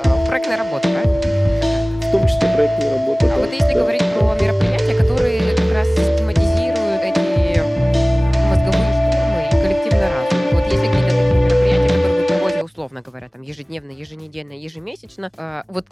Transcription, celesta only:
X:1
M:4/4
L:1/8
Q:"Swing 16ths" 1/4=76
K:Em
V:1 name="Celesta"
E z E2 E z e2 | E e2 G2 B2 E | E z E2 E z e2 | E e2 G2 B2 E |]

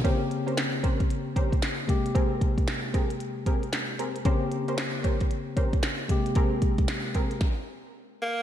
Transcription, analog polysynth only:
X:1
M:4/4
L:1/16
Q:"Swing 16ths" 1/4=114
K:Bbdor
V:1 name="Analog polysynth"
[DGBc] z2 [DGBc] z2 [DGBc] z3 [DGBc] z4 z | [CGAB]2 z4 [CGAB] z3 [CGAB] z3 [CGAB] z | [DGBc] z2 [DGBc] z2 [DGBc] z3 [DGBc] z4 z | [CGAB]2 z4 [CGAB] z8 z |]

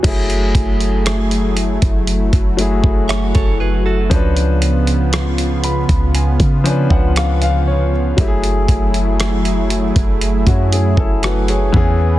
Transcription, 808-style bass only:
X:1
M:4/4
L:1/16
Q:1/4=59
K:F#m
V:1 name="808-style bass" clef=bass
F,,,2 F,,,4- F,,, F,,,2 F,,,2 F,,,2 F,,,3 | C,,6- C,, C,,2 C,2 C,,4- C,, | F,,,2 F,,,4- F,,, F,,,2 F,,2 F,,,3 E,,2 |]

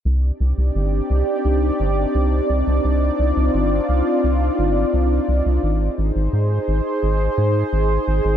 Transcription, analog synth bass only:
X:1
M:4/4
L:1/16
Q:1/4=86
K:Cm
V:1 name="Analog synth bass" clef=bass
C,, z C,, C,, G,,, z C,, z C,, z G,,, z C,, z C,, C,, | C,, z C,, C,, G,,, z C,, z C,, z G,,, z C,, z C,, C,, | A,,, z A,,, A,,, A,, z A,,, z A,,, z A,, z A,,, z A,,, A,,, |]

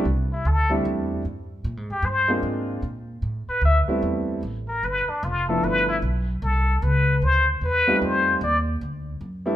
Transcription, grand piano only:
X:1
M:4/4
L:1/8
Q:"Swing" 1/4=151
K:Clyd
V:1 name="Grand piano"
z3 [G,A,CDE]3 z2 | z3 [^G,^A,^B,D^E]3 z2 | z3 [G,A,B,CE]3 z2 | z3 [=F,A,B,DE]3 z2 |
z6 z [G,A,C^D=F]- | [G,A,C^D=F]2 z4 z [G,A,B,=DE] |]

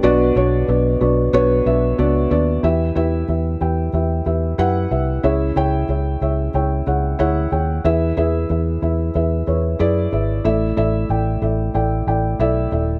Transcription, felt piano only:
X:1
M:4/4
L:1/8
Q:1/4=92
K:Edor
V:1 name="Felt piano"
[B,DFBd] [B,DFBc] [B,DFBd] [B,DFBd] [B,DFBc] [B,DFBe] [B,DFBd] [B,DFBd] | [EGBe] [EGBe] [EGBe] [EGBg] [EGBe] [EGBe] [EGBf] [EGBe] | [E^Gce] [EGc=g] [E^Gce] [EGce] [EGc=g] [E^Gcf] [EGcf] [EGc=g] | [E^GBe] [EGBe] [EGBe] [EGBe] [EGBe] [EGBc] [EGBd] [EGBe] |
[EAde] [EAde] [EAdg] [EAde] [EAdg] [EAdg] [EAde] [EAde] |]
V:2 name="Felt piano" clef=bass
B,,3 z4 z | E,3 z4 z | C,3 z4 z | E,3 z4 z |
A,,3 z4 z |]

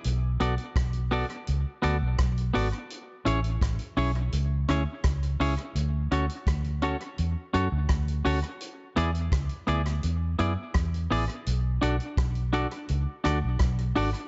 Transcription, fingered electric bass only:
X:1
M:4/4
L:1/16
Q:1/4=84
K:Bdor
V:1 name="Fingered electric bass" clef=bass
B,,,2 B,,, z B,,,3 z C,, z D,, B,,, B,,,2 G,,, z | z2 A,,,2 A,,, z B,,,2 C,,2 D,, z C,,2 C,, z | D,,2 D,, z D,,3 z E,, z F,, D,, D,,2 D,, z | z2 E,,2 C,, z D,,2 E,,2 F,, z E,,2 A,,, z |
B,,,2 B,,, z B,,,3 z C,, z D,, B,,, B,,,2 G,,, z |]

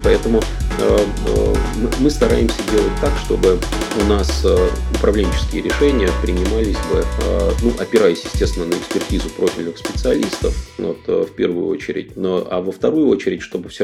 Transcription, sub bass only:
X:1
M:4/4
L:1/8
Q:"Swing 16ths" 1/4=159
K:Bm
V:1 name="Sub bass" clef=bass
F,,,3 F,,, z F,,,3 | F,,,3 F,,, A,,, z F,,,2 | F,,,3 F,,, z C,,3 | B,,,3 B,,, D,, z B,,,2 |
B,,,3 B,,, z B,,,3 | z8 | z6 z B,,, | z8 |]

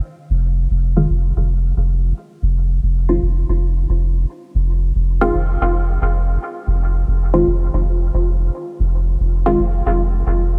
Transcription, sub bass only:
X:1
M:4/4
L:1/16
Q:1/4=113
K:Fm
V:1 name="Sub bass" clef=bass
z2 F,,,3 F,,,3 F,,,2 F,,,3 F,,,3 | z2 F,,,3 F,,,3 F,,,2 F,,,3 F,,,3 | z2 F,,,3 F,,,3 F,,,2 F,,,3 F,,,3 | z2 F,,,3 F,,,3 F,,,2 F,,,3 F,,,3 |
z2 F,,,3 F,,,3 F,,,2 F,,,3 F,,,3 |]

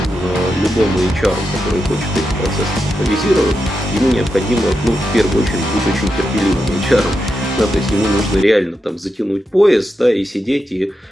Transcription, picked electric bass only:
X:1
M:4/4
L:1/8
Q:1/4=199
K:Cdor
V:1 name="Picked electric bass" clef=bass
F,,, F,,, F,,, F,,, F,,, F,,, ^F,,,2 | G,,,2 G,,, G,,, D,, G,,, D,,2 | G,,,2 G,,, G,,, E,, B,,, C,,2 | G,,,2 G,,, G,,, D,, G,,, D,,2 |
G,,,2 G,,, G,,, D,, D,, C,,2 | C,,2 C,, C,, G,, C,, G,,,2 | C,,2 C,, C,, G,, C,, G,,,2 |]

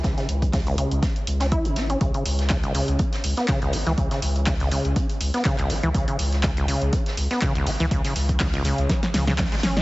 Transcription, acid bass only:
X:1
M:4/4
L:1/16
Q:"Swing 16ths" 1/4=122
K:C#m
V:1 name="Acid bass" clef=bass
C, C, z2 C, C,, C,2 C z2 C E C, C C | C, C, z2 C, C,, C,2 C z2 B, C, C,, F, E, | C, C, z2 C, C,, C,2 C z2 B, C, C,, F, E, | C, C, z2 C, C,, C,2 C z2 B, C, C,, F, E, |
C, C, z2 C, C,, C,2 C z C, C, C, G, C E |]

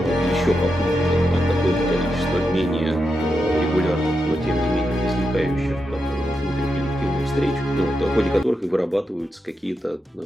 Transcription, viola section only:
X:1
M:3/4
L:1/8
Q:1/4=66
K:C#mix
V:1 name="Viola section"
=D D2 D2 D | z D2 D D D | z E2 E2 E |]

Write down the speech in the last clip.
еще попутно так какое-то количество менее э, регулярных, но тем не менее возникающих внутриколлективных встреч, ну, вот, в ходе которых и вырабатываются какие-то